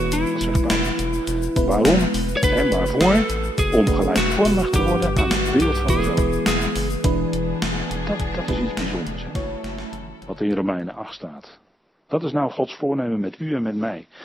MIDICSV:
0, 0, Header, 1, 6, 480
1, 0, Start_track
1, 0, Tempo, 576923
1, 102, Time_signature, 4, 2, 24, 8
1, 11069, End_track
2, 0, Start_track
2, 0, Title_t, "Lead electric guitar"
2, 0, Program_c, 0, 29
2, 0, Note_on_c, 0, 66, 87
2, 109, Note_on_c, 0, 64, 83
2, 113, Note_off_c, 0, 66, 0
2, 580, Note_off_c, 0, 64, 0
2, 590, Note_on_c, 0, 64, 76
2, 1512, Note_off_c, 0, 64, 0
2, 1971, Note_on_c, 0, 73, 77
2, 2025, Note_off_c, 0, 73, 0
2, 2028, Note_on_c, 0, 71, 105
2, 2508, Note_on_c, 0, 69, 90
2, 2519, Note_off_c, 0, 71, 0
2, 2985, Note_off_c, 0, 69, 0
2, 2988, Note_on_c, 0, 68, 90
2, 3471, Note_off_c, 0, 68, 0
2, 3474, Note_on_c, 0, 66, 78
2, 3954, Note_off_c, 0, 66, 0
2, 3957, Note_on_c, 0, 67, 84
2, 4311, Note_off_c, 0, 67, 0
2, 4314, Note_on_c, 0, 66, 84
2, 4671, Note_off_c, 0, 66, 0
2, 4675, Note_on_c, 0, 67, 80
2, 4904, Note_off_c, 0, 67, 0
2, 4908, Note_on_c, 0, 68, 85
2, 5379, Note_off_c, 0, 68, 0
2, 5389, Note_on_c, 0, 68, 73
2, 5720, Note_off_c, 0, 68, 0
2, 11069, End_track
3, 0, Start_track
3, 0, Title_t, "FM electric piano"
3, 0, Program_c, 1, 5
3, 0, Note_on_c, 1, 52, 64
3, 0, Note_on_c, 1, 56, 70
3, 0, Note_on_c, 1, 59, 67
3, 0, Note_on_c, 1, 64, 69
3, 0, Note_on_c, 1, 71, 83
3, 33, Control_c, 1, 64, 127
3, 549, Note_off_c, 1, 52, 0
3, 676, Note_off_c, 1, 56, 0
3, 677, Note_off_c, 1, 59, 0
3, 678, Note_off_c, 1, 64, 0
3, 680, Note_off_c, 1, 71, 0
3, 1296, Note_on_c, 1, 56, 78
3, 1300, Note_on_c, 1, 59, 73
3, 1304, Note_on_c, 1, 64, 78
3, 1308, Note_on_c, 1, 71, 93
3, 1911, Note_off_c, 1, 56, 0
3, 1913, Note_off_c, 1, 59, 0
3, 1915, Note_off_c, 1, 64, 0
3, 1917, Note_off_c, 1, 71, 0
3, 2016, Note_on_c, 1, 57, 70
3, 2019, Note_on_c, 1, 62, 62
3, 2022, Note_on_c, 1, 66, 66
3, 2025, Note_on_c, 1, 71, 80
3, 2033, Control_c, 1, 64, 0
3, 2165, Control_c, 1, 64, 127
3, 2834, Note_off_c, 1, 57, 0
3, 2836, Note_off_c, 1, 62, 0
3, 2838, Note_off_c, 1, 66, 0
3, 2839, Note_off_c, 1, 71, 0
3, 3216, Note_on_c, 1, 57, 70
3, 3219, Note_on_c, 1, 62, 66
3, 3222, Note_on_c, 1, 66, 61
3, 3226, Note_on_c, 1, 71, 74
3, 3831, Note_off_c, 1, 57, 0
3, 3832, Note_off_c, 1, 62, 0
3, 3834, Note_off_c, 1, 66, 0
3, 3836, Note_off_c, 1, 71, 0
3, 3934, Note_on_c, 1, 55, 69
3, 3936, Note_on_c, 1, 62, 63
3, 3938, Note_on_c, 1, 43, 61
3, 3939, Note_on_c, 1, 78, 62
3, 3943, Note_on_c, 1, 70, 64
3, 3950, Control_c, 1, 64, 0
3, 3996, Note_on_c, 1, 71, 75
3, 3997, Note_off_c, 1, 70, 0
3, 4098, Control_c, 1, 64, 127
3, 4626, Note_off_c, 1, 43, 0
3, 4754, Note_off_c, 1, 55, 0
3, 4755, Note_off_c, 1, 62, 0
3, 4756, Note_off_c, 1, 78, 0
3, 4785, Note_off_c, 1, 71, 0
3, 4898, Note_on_c, 1, 56, 73
3, 4901, Note_on_c, 1, 59, 69
3, 4902, Note_on_c, 1, 52, 62
3, 4903, Note_on_c, 1, 64, 65
3, 4907, Note_on_c, 1, 71, 79
3, 4913, Control_c, 1, 64, 0
3, 5057, Control_c, 1, 64, 127
3, 5104, Note_off_c, 1, 56, 0
3, 5105, Note_off_c, 1, 59, 0
3, 5106, Note_off_c, 1, 64, 0
3, 5108, Note_off_c, 1, 71, 0
3, 5136, Note_on_c, 1, 56, 67
3, 5139, Note_on_c, 1, 59, 63
3, 5141, Note_on_c, 1, 64, 62
3, 5146, Note_on_c, 1, 71, 72
3, 5588, Note_off_c, 1, 52, 0
3, 5750, Note_off_c, 1, 56, 0
3, 5752, Note_off_c, 1, 59, 0
3, 5753, Note_off_c, 1, 64, 0
3, 5755, Note_off_c, 1, 71, 0
3, 5854, Note_on_c, 1, 56, 79
3, 5858, Note_on_c, 1, 62, 74
3, 5860, Note_on_c, 1, 52, 69
3, 5861, Note_on_c, 1, 64, 74
3, 5864, Note_on_c, 1, 71, 87
3, 5874, Control_c, 1, 64, 0
3, 5995, Control_c, 1, 64, 127
3, 6548, Note_off_c, 1, 52, 0
3, 6673, Note_off_c, 1, 56, 0
3, 6675, Note_off_c, 1, 62, 0
3, 6677, Note_off_c, 1, 64, 0
3, 6679, Note_off_c, 1, 71, 0
3, 7053, Note_on_c, 1, 56, 74
3, 7057, Note_on_c, 1, 62, 77
3, 7060, Note_on_c, 1, 64, 70
3, 7064, Note_on_c, 1, 71, 91
3, 7669, Note_off_c, 1, 56, 0
3, 7671, Note_off_c, 1, 62, 0
3, 7673, Note_off_c, 1, 64, 0
3, 7675, Note_off_c, 1, 71, 0
3, 7774, Note_on_c, 1, 57, 79
3, 7778, Note_on_c, 1, 64, 74
3, 7783, Note_on_c, 1, 66, 69
3, 7785, Note_on_c, 1, 73, 86
3, 7794, Control_c, 1, 64, 0
3, 7960, Control_c, 1, 64, 127
3, 8594, Note_off_c, 1, 57, 0
3, 8596, Note_off_c, 1, 64, 0
3, 8598, Note_off_c, 1, 66, 0
3, 8599, Note_off_c, 1, 73, 0
3, 8977, Note_on_c, 1, 57, 74
3, 8982, Note_on_c, 1, 64, 65
3, 8984, Note_on_c, 1, 66, 70
3, 8987, Note_on_c, 1, 69, 83
3, 9591, Note_off_c, 1, 57, 0
3, 9594, Note_off_c, 1, 64, 0
3, 9595, Note_off_c, 1, 66, 0
3, 9596, Note_off_c, 1, 69, 0
3, 9713, Control_c, 1, 64, 0
3, 11069, End_track
4, 0, Start_track
4, 0, Title_t, "String section"
4, 0, Program_c, 2, 48
4, 5861, Note_on_c, 2, 52, 77
4, 5862, Note_on_c, 2, 62, 72
4, 5863, Note_on_c, 2, 59, 69
4, 5863, Note_on_c, 2, 68, 84
4, 7762, Note_off_c, 2, 52, 0
4, 7763, Note_off_c, 2, 59, 0
4, 7763, Note_off_c, 2, 62, 0
4, 7763, Note_off_c, 2, 68, 0
4, 7778, Note_on_c, 2, 61, 64
4, 7778, Note_on_c, 2, 69, 78
4, 7781, Note_on_c, 2, 54, 73
4, 7781, Note_on_c, 2, 64, 66
4, 9681, Note_off_c, 2, 61, 0
4, 9681, Note_off_c, 2, 69, 0
4, 9682, Note_off_c, 2, 54, 0
4, 9682, Note_off_c, 2, 64, 0
4, 11069, End_track
5, 0, Start_track
5, 0, Title_t, "Analog synth bass"
5, 0, Program_c, 3, 38
5, 0, Note_on_c, 3, 28, 91
5, 207, Note_off_c, 3, 28, 0
5, 342, Note_on_c, 3, 28, 92
5, 515, Note_off_c, 3, 28, 0
5, 584, Note_on_c, 3, 28, 98
5, 756, Note_off_c, 3, 28, 0
5, 824, Note_on_c, 3, 28, 93
5, 996, Note_off_c, 3, 28, 0
5, 1062, Note_on_c, 3, 28, 109
5, 1235, Note_off_c, 3, 28, 0
5, 1302, Note_on_c, 3, 28, 95
5, 1474, Note_off_c, 3, 28, 0
5, 1542, Note_on_c, 3, 28, 95
5, 1715, Note_off_c, 3, 28, 0
5, 1783, Note_on_c, 3, 28, 85
5, 1955, Note_off_c, 3, 28, 0
5, 2023, Note_on_c, 3, 30, 96
5, 2195, Note_off_c, 3, 30, 0
5, 2259, Note_on_c, 3, 30, 88
5, 2433, Note_off_c, 3, 30, 0
5, 2500, Note_on_c, 3, 30, 99
5, 2673, Note_off_c, 3, 30, 0
5, 2742, Note_on_c, 3, 33, 90
5, 2915, Note_off_c, 3, 33, 0
5, 2981, Note_on_c, 3, 30, 106
5, 3154, Note_off_c, 3, 30, 0
5, 3221, Note_on_c, 3, 30, 95
5, 3394, Note_off_c, 3, 30, 0
5, 3464, Note_on_c, 3, 28, 96
5, 3636, Note_off_c, 3, 28, 0
5, 3701, Note_on_c, 3, 28, 82
5, 3874, Note_off_c, 3, 28, 0
5, 3942, Note_on_c, 3, 31, 103
5, 4115, Note_off_c, 3, 31, 0
5, 4181, Note_on_c, 3, 31, 90
5, 4354, Note_off_c, 3, 31, 0
5, 4421, Note_on_c, 3, 31, 96
5, 4594, Note_off_c, 3, 31, 0
5, 4661, Note_on_c, 3, 35, 87
5, 4898, Note_on_c, 3, 28, 99
5, 4911, Note_off_c, 3, 35, 0
5, 5072, Note_off_c, 3, 28, 0
5, 5142, Note_on_c, 3, 28, 88
5, 5314, Note_off_c, 3, 28, 0
5, 5382, Note_on_c, 3, 28, 90
5, 5555, Note_off_c, 3, 28, 0
5, 5622, Note_on_c, 3, 30, 86
5, 5795, Note_off_c, 3, 30, 0
5, 5861, Note_on_c, 3, 28, 106
5, 6034, Note_off_c, 3, 28, 0
5, 6101, Note_on_c, 3, 28, 90
5, 6274, Note_off_c, 3, 28, 0
5, 6342, Note_on_c, 3, 28, 97
5, 6515, Note_off_c, 3, 28, 0
5, 6578, Note_on_c, 3, 28, 93
5, 6752, Note_off_c, 3, 28, 0
5, 6821, Note_on_c, 3, 28, 102
5, 6994, Note_off_c, 3, 28, 0
5, 7062, Note_on_c, 3, 28, 97
5, 7235, Note_off_c, 3, 28, 0
5, 7300, Note_on_c, 3, 28, 105
5, 7473, Note_off_c, 3, 28, 0
5, 7542, Note_on_c, 3, 28, 94
5, 7714, Note_off_c, 3, 28, 0
5, 7781, Note_on_c, 3, 30, 99
5, 7954, Note_off_c, 3, 30, 0
5, 8019, Note_on_c, 3, 30, 89
5, 8193, Note_off_c, 3, 30, 0
5, 8259, Note_on_c, 3, 30, 92
5, 8433, Note_off_c, 3, 30, 0
5, 8502, Note_on_c, 3, 30, 81
5, 8675, Note_off_c, 3, 30, 0
5, 8741, Note_on_c, 3, 30, 97
5, 8914, Note_off_c, 3, 30, 0
5, 8982, Note_on_c, 3, 30, 89
5, 9154, Note_off_c, 3, 30, 0
5, 9221, Note_on_c, 3, 30, 107
5, 9394, Note_off_c, 3, 30, 0
5, 9465, Note_on_c, 3, 30, 88
5, 9636, Note_off_c, 3, 30, 0
5, 11069, End_track
6, 0, Start_track
6, 0, Title_t, "Drums"
6, 97, Note_on_c, 9, 82, 74
6, 99, Note_on_c, 9, 42, 86
6, 180, Note_off_c, 9, 82, 0
6, 182, Note_off_c, 9, 42, 0
6, 219, Note_on_c, 9, 82, 46
6, 302, Note_off_c, 9, 82, 0
6, 341, Note_on_c, 9, 82, 44
6, 342, Note_on_c, 9, 42, 69
6, 424, Note_off_c, 9, 82, 0
6, 425, Note_off_c, 9, 42, 0
6, 459, Note_on_c, 9, 36, 96
6, 460, Note_on_c, 9, 82, 55
6, 542, Note_off_c, 9, 36, 0
6, 543, Note_off_c, 9, 82, 0
6, 581, Note_on_c, 9, 82, 62
6, 582, Note_on_c, 9, 38, 110
6, 582, Note_on_c, 9, 42, 86
6, 664, Note_off_c, 9, 82, 0
6, 665, Note_off_c, 9, 38, 0
6, 665, Note_off_c, 9, 42, 0
6, 702, Note_on_c, 9, 82, 49
6, 786, Note_off_c, 9, 82, 0
6, 823, Note_on_c, 9, 82, 43
6, 824, Note_on_c, 9, 42, 80
6, 906, Note_off_c, 9, 82, 0
6, 907, Note_off_c, 9, 42, 0
6, 943, Note_on_c, 9, 82, 43
6, 1026, Note_off_c, 9, 82, 0
6, 1060, Note_on_c, 9, 42, 81
6, 1061, Note_on_c, 9, 82, 60
6, 1143, Note_off_c, 9, 42, 0
6, 1144, Note_off_c, 9, 82, 0
6, 1181, Note_on_c, 9, 82, 50
6, 1264, Note_off_c, 9, 82, 0
6, 1300, Note_on_c, 9, 42, 68
6, 1301, Note_on_c, 9, 82, 45
6, 1302, Note_on_c, 9, 36, 85
6, 1384, Note_off_c, 9, 42, 0
6, 1385, Note_off_c, 9, 36, 0
6, 1385, Note_off_c, 9, 82, 0
6, 1424, Note_on_c, 9, 82, 50
6, 1508, Note_off_c, 9, 82, 0
6, 1539, Note_on_c, 9, 38, 116
6, 1540, Note_on_c, 9, 42, 93
6, 1544, Note_on_c, 9, 82, 70
6, 1622, Note_off_c, 9, 38, 0
6, 1623, Note_off_c, 9, 42, 0
6, 1627, Note_off_c, 9, 82, 0
6, 1659, Note_on_c, 9, 82, 49
6, 1742, Note_off_c, 9, 82, 0
6, 1783, Note_on_c, 9, 46, 71
6, 1783, Note_on_c, 9, 82, 46
6, 1866, Note_off_c, 9, 82, 0
6, 1867, Note_off_c, 9, 46, 0
6, 1900, Note_on_c, 9, 82, 49
6, 1984, Note_off_c, 9, 82, 0
6, 2019, Note_on_c, 9, 82, 73
6, 2021, Note_on_c, 9, 36, 114
6, 2021, Note_on_c, 9, 42, 90
6, 2102, Note_off_c, 9, 82, 0
6, 2104, Note_off_c, 9, 36, 0
6, 2105, Note_off_c, 9, 42, 0
6, 2140, Note_on_c, 9, 82, 47
6, 2223, Note_off_c, 9, 82, 0
6, 2260, Note_on_c, 9, 82, 42
6, 2263, Note_on_c, 9, 42, 64
6, 2344, Note_off_c, 9, 82, 0
6, 2346, Note_off_c, 9, 42, 0
6, 2381, Note_on_c, 9, 82, 54
6, 2464, Note_off_c, 9, 82, 0
6, 2500, Note_on_c, 9, 82, 62
6, 2502, Note_on_c, 9, 38, 111
6, 2502, Note_on_c, 9, 42, 87
6, 2583, Note_off_c, 9, 82, 0
6, 2585, Note_off_c, 9, 38, 0
6, 2585, Note_off_c, 9, 42, 0
6, 2619, Note_on_c, 9, 82, 52
6, 2702, Note_off_c, 9, 82, 0
6, 2740, Note_on_c, 9, 82, 45
6, 2743, Note_on_c, 9, 42, 80
6, 2823, Note_off_c, 9, 82, 0
6, 2826, Note_off_c, 9, 42, 0
6, 2860, Note_on_c, 9, 82, 41
6, 2944, Note_off_c, 9, 82, 0
6, 2979, Note_on_c, 9, 42, 78
6, 2980, Note_on_c, 9, 36, 88
6, 2981, Note_on_c, 9, 82, 63
6, 3062, Note_off_c, 9, 42, 0
6, 3063, Note_off_c, 9, 36, 0
6, 3064, Note_off_c, 9, 82, 0
6, 3099, Note_on_c, 9, 82, 48
6, 3182, Note_off_c, 9, 82, 0
6, 3220, Note_on_c, 9, 42, 70
6, 3220, Note_on_c, 9, 82, 47
6, 3221, Note_on_c, 9, 36, 93
6, 3303, Note_off_c, 9, 42, 0
6, 3303, Note_off_c, 9, 82, 0
6, 3304, Note_off_c, 9, 36, 0
6, 3342, Note_on_c, 9, 82, 47
6, 3426, Note_off_c, 9, 82, 0
6, 3458, Note_on_c, 9, 38, 109
6, 3459, Note_on_c, 9, 42, 91
6, 3460, Note_on_c, 9, 82, 70
6, 3541, Note_off_c, 9, 38, 0
6, 3542, Note_off_c, 9, 42, 0
6, 3544, Note_off_c, 9, 82, 0
6, 3582, Note_on_c, 9, 82, 48
6, 3665, Note_off_c, 9, 82, 0
6, 3703, Note_on_c, 9, 46, 70
6, 3704, Note_on_c, 9, 82, 45
6, 3787, Note_off_c, 9, 46, 0
6, 3787, Note_off_c, 9, 82, 0
6, 3820, Note_on_c, 9, 82, 46
6, 3903, Note_off_c, 9, 82, 0
6, 3938, Note_on_c, 9, 82, 76
6, 3941, Note_on_c, 9, 36, 111
6, 3942, Note_on_c, 9, 42, 90
6, 4021, Note_off_c, 9, 82, 0
6, 4024, Note_off_c, 9, 36, 0
6, 4025, Note_off_c, 9, 42, 0
6, 4057, Note_on_c, 9, 82, 46
6, 4140, Note_off_c, 9, 82, 0
6, 4180, Note_on_c, 9, 42, 70
6, 4180, Note_on_c, 9, 82, 41
6, 4263, Note_off_c, 9, 42, 0
6, 4263, Note_off_c, 9, 82, 0
6, 4298, Note_on_c, 9, 36, 102
6, 4300, Note_on_c, 9, 82, 54
6, 4381, Note_off_c, 9, 36, 0
6, 4383, Note_off_c, 9, 82, 0
6, 4418, Note_on_c, 9, 38, 113
6, 4418, Note_on_c, 9, 42, 89
6, 4422, Note_on_c, 9, 82, 65
6, 4501, Note_off_c, 9, 38, 0
6, 4501, Note_off_c, 9, 42, 0
6, 4505, Note_off_c, 9, 82, 0
6, 4540, Note_on_c, 9, 82, 48
6, 4623, Note_off_c, 9, 82, 0
6, 4659, Note_on_c, 9, 42, 76
6, 4659, Note_on_c, 9, 82, 44
6, 4742, Note_off_c, 9, 42, 0
6, 4742, Note_off_c, 9, 82, 0
6, 4783, Note_on_c, 9, 82, 45
6, 4867, Note_off_c, 9, 82, 0
6, 4896, Note_on_c, 9, 42, 78
6, 4899, Note_on_c, 9, 36, 85
6, 4903, Note_on_c, 9, 82, 63
6, 4979, Note_off_c, 9, 42, 0
6, 4982, Note_off_c, 9, 36, 0
6, 4986, Note_off_c, 9, 82, 0
6, 5023, Note_on_c, 9, 82, 47
6, 5106, Note_off_c, 9, 82, 0
6, 5136, Note_on_c, 9, 42, 66
6, 5140, Note_on_c, 9, 36, 90
6, 5144, Note_on_c, 9, 82, 47
6, 5219, Note_off_c, 9, 42, 0
6, 5223, Note_off_c, 9, 36, 0
6, 5227, Note_off_c, 9, 82, 0
6, 5264, Note_on_c, 9, 82, 46
6, 5347, Note_off_c, 9, 82, 0
6, 5375, Note_on_c, 9, 38, 120
6, 5376, Note_on_c, 9, 42, 91
6, 5385, Note_on_c, 9, 82, 74
6, 5459, Note_off_c, 9, 38, 0
6, 5459, Note_off_c, 9, 42, 0
6, 5468, Note_off_c, 9, 82, 0
6, 5502, Note_on_c, 9, 82, 48
6, 5585, Note_off_c, 9, 82, 0
6, 5621, Note_on_c, 9, 46, 63
6, 5624, Note_on_c, 9, 82, 46
6, 5704, Note_off_c, 9, 46, 0
6, 5708, Note_off_c, 9, 82, 0
6, 5744, Note_on_c, 9, 82, 46
6, 5827, Note_off_c, 9, 82, 0
6, 5859, Note_on_c, 9, 42, 90
6, 5861, Note_on_c, 9, 36, 112
6, 5942, Note_off_c, 9, 42, 0
6, 5944, Note_off_c, 9, 36, 0
6, 6101, Note_on_c, 9, 42, 68
6, 6184, Note_off_c, 9, 42, 0
6, 6341, Note_on_c, 9, 38, 105
6, 6341, Note_on_c, 9, 42, 84
6, 6425, Note_off_c, 9, 38, 0
6, 6425, Note_off_c, 9, 42, 0
6, 6582, Note_on_c, 9, 42, 77
6, 6665, Note_off_c, 9, 42, 0
6, 6819, Note_on_c, 9, 42, 74
6, 6820, Note_on_c, 9, 36, 81
6, 6902, Note_off_c, 9, 42, 0
6, 6903, Note_off_c, 9, 36, 0
6, 7058, Note_on_c, 9, 42, 66
6, 7061, Note_on_c, 9, 36, 82
6, 7141, Note_off_c, 9, 42, 0
6, 7145, Note_off_c, 9, 36, 0
6, 7299, Note_on_c, 9, 38, 110
6, 7299, Note_on_c, 9, 42, 88
6, 7382, Note_off_c, 9, 38, 0
6, 7383, Note_off_c, 9, 42, 0
6, 7543, Note_on_c, 9, 42, 67
6, 7626, Note_off_c, 9, 42, 0
6, 7781, Note_on_c, 9, 36, 113
6, 7781, Note_on_c, 9, 38, 49
6, 7782, Note_on_c, 9, 42, 81
6, 7864, Note_off_c, 9, 36, 0
6, 7865, Note_off_c, 9, 38, 0
6, 7865, Note_off_c, 9, 42, 0
6, 8022, Note_on_c, 9, 38, 54
6, 8023, Note_on_c, 9, 42, 66
6, 8106, Note_off_c, 9, 38, 0
6, 8106, Note_off_c, 9, 42, 0
6, 8141, Note_on_c, 9, 38, 51
6, 8224, Note_off_c, 9, 38, 0
6, 8261, Note_on_c, 9, 48, 60
6, 8262, Note_on_c, 9, 42, 81
6, 8345, Note_off_c, 9, 42, 0
6, 8345, Note_off_c, 9, 48, 0
6, 8503, Note_on_c, 9, 48, 68
6, 8504, Note_on_c, 9, 42, 72
6, 8586, Note_off_c, 9, 48, 0
6, 8587, Note_off_c, 9, 42, 0
6, 8623, Note_on_c, 9, 47, 56
6, 8706, Note_off_c, 9, 47, 0
6, 8741, Note_on_c, 9, 42, 69
6, 8743, Note_on_c, 9, 47, 70
6, 8824, Note_off_c, 9, 42, 0
6, 8826, Note_off_c, 9, 47, 0
6, 8983, Note_on_c, 9, 42, 62
6, 8984, Note_on_c, 9, 45, 73
6, 9066, Note_off_c, 9, 42, 0
6, 9067, Note_off_c, 9, 45, 0
6, 9101, Note_on_c, 9, 45, 68
6, 9184, Note_off_c, 9, 45, 0
6, 9221, Note_on_c, 9, 42, 87
6, 9222, Note_on_c, 9, 45, 76
6, 9305, Note_off_c, 9, 42, 0
6, 9305, Note_off_c, 9, 45, 0
6, 9465, Note_on_c, 9, 43, 84
6, 9467, Note_on_c, 9, 42, 62
6, 9548, Note_off_c, 9, 43, 0
6, 9550, Note_off_c, 9, 42, 0
6, 9584, Note_on_c, 9, 43, 73
6, 9667, Note_off_c, 9, 43, 0
6, 11069, End_track
0, 0, End_of_file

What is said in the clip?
Dat zegt Paulus. Waarom en waarvoor? Om gelijkvormig te worden aan het beeld van de zoon. En dat, dat is iets bijzonders, hè? Wat in Romeinen 8 staat. Dat is nou Gods voornemen met u en met mij.